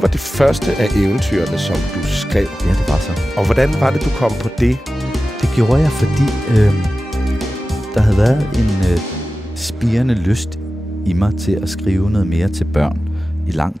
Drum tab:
HH |xxxxxxoxxxxxxxox|xxxxxxoxxxxxxxox|xxxxxxoxxxxxxxox|xxxxxxoxxxxxxxo-|
SD |----o----o--o---|----o----o--o---|----o----o--o---|----o----o--oo-o|
T2 |----------o---o-|----------o-----|----------o---o-|----------o-----|
BD |o-----o-o-------|o-----o-o-------|o-----o-o-------|o-----o-o-------|

HH |----------------|----------------|
SD |----------------|----------------|
T2 |----------------|----------------|
BD |----------------|----------------|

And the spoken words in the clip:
var det første af eventyrene, som du skrev. Ja, det var så. Og hvordan var det, du kom på det? Det gjorde jeg, fordi øh, der havde været en øh, spirende lyst i mig til at skrive noget mere til børn i lang